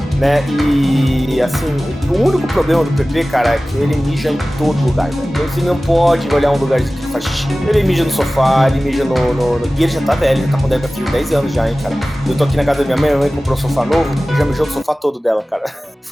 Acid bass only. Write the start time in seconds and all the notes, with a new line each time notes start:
0.12 C#3
0.24 C#3
0.36 C#4
0.48 G#3
0.59 E3
0.71 C#3
0.83 G#3
0.95 C#3
1.07 C#4
1.19 C#3
1.31 C#4
1.43 C#3
1.67 C#3
1.78 G#3
1.90 C#2
2.02 C#3
2.14 C#3
2.26 C#4
2.38 G#3
2.50 E3
2.62 C#3
2.74 G#3
2.86 C#3
2.98 C#4
3.09 C#3
3.21 C#3
3.33 C#4
3.45 E3
3.57 C#2
3.69 C#3
3.81 C#3
3.93 C#3
4.05 C#3
4.17 C#4
4.28 G#3
4.40 E3
4.52 C#3
4.64 G#3
4.76 C#3
4.88 C#4
5.00 C#3
5.12 C#4
5.24 C#3
5.47 C#3
5.59 G#3
5.71 C#2
5.83 C#3
5.95 C#3
6.07 C#4
6.19 G#3
6.31 E3
6.43 C#3
6.55 G#3
6.67 C#3
6.78 C#4
6.90 C#3
7.02 C#4
7.14 C#3
7.38 C#3
7.50 G#3
7.62 C#2
7.74 C#3
7.86 C#3
7.97 C#4
8.09 G#3
8.21 E3
8.33 C#3
8.45 G#3
8.57 C#3
8.69 C#4
8.81 C#3
8.93 C#4
9.05 C#3
9.28 C#3
9.40 G#3
9.52 C#2
9.64 C#3
9.76 C#3
9.88 C#4
10.00 G#3
10.12 E3
10.24 C#3
10.36 G#3
10.48 C#3
10.59 C#4
10.71 C#3
10.83 E3
10.95 G#3
11.19 C#4
11.31 C#3
11.43 C#3
11.55 C#3
11.67 C#3
11.78 C#4
11.90 G#3
12.02 E3
12.14 C#3
12.26 G#3
12.38 C#3
12.50 C#4
12.62 C#3
12.74 C#4
12.86 C#3
13.09 C#3
13.21 G#3
13.33 C#2
13.45 C#3
13.57 C#3
13.69 C#4
13.81 G#3
13.93 E3
14.05 C#3
14.17 G#3
14.29 C#3
14.40 C#4
14.52 C#3
14.64 C#4
14.76 C#3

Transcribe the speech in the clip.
né? E assim, o único problema do PP, cara, é que ele mija em todo lugar, velho. Então ele não pode olhar um lugarzinho que ele faz xixi. Ele mija no sofá, ele mija no. no- no- E ele já tá velho, já tá com vai fazer 10 anos já, hein, cara. E eu tô aqui na casa da minha mãe, minha mãe comprou um sofá novo e já mijou no sofá todo dela, cara.